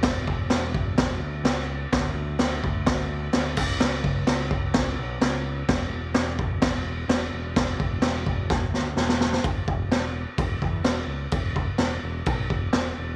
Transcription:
0.03 E1, kick, snare, crash
0.27 E1, kick
0.50 E1, snare, crash
0.74 E1, kick
0.98 E1, kick, snare, crash
1.19 D2
1.43 C#2, snare, crash
1.93 D2, kick, snare, crash
2.15 D2
2.39 D2, snare, crash
2.64 D2, kick
2.86 D2, kick, snare, crash
3.33 D2, snare, crash
3.57 C#2, kick, crash
3.80 C#2, snare, crash
4.04 C#2, kick
4.27 C#2, snare, crash
4.51 C#2, kick
4.74 C#2, kick, snare, crash
4.99 B1
5.21 C#2, snare, crash
5.68 E1, kick, snare, crash
5.92 E1
6.14 E1, snare, crash
6.39 E1, kick
6.61 E1, kick, snare, crash
7.08 E1, snare, crash
7.33 E1
7.56 E1, kick, snare, crash
7.79 E1, kick
8.02 E1, snare, crash
8.26 E1, kick
8.50 E1, kick, snare
8.70 D2, snare
8.96 E1, snare
9.09 snare
9.21 snare
9.33 snare
9.44 E1, kick, crash
9.68 E1, kick
9.87 E1
9.92 snare, crash
10.38 E1, kick, crash
10.62 E2, kick
10.83 E1, snare, crash
11.07 C#2
11.32 E1, kick, crash
11.56 kick
11.78 E1, snare, crash
12.03 E1
12.26 B1, kick, crash
12.50 E1, kick
12.73 E1, snare, crash
12.98 E1

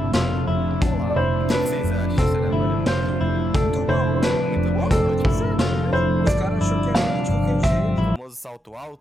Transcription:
Already playing: C3 F3 A3 D4 E4 A4
0.13 F1 F4, snare, closed hi-hat
0.48 F1 E4
0.81 F1 D4, kick, closed hi-hat
1.10 D5
1.16 F1 E4 C5
1.50 D4 B4, snare, closed hi-hat
1.84 F1
2.18 F1 C4 A4, kick, closed hi-hat
2.53 G1 E4 C5
2.86 F1 F4 C5, snare, closed hi-hat
3.21 F1 E4
3.54 F1 D4 A4, kick, closed hi-hat
3.89 F1 E4 C5
4.22 D4 B4, snare, closed hi-hat
4.57 F1
4.91 F1 C4 A4, kick, closed hi-hat
5.25 G1 E4, kick
5.59 F1 F4 A4, snare, closed hi-hat
5.93 F1 E4 C5
6.26 G1 C3 G3 D4 D5, kick, closed hi-hat
6.61 G1 E4
6.95 D4 F5, snare, closed hi-hat
7.29 G1 C5
7.63 G1 C4 E5, kick, closed hi-hat
7.98 A1 E4

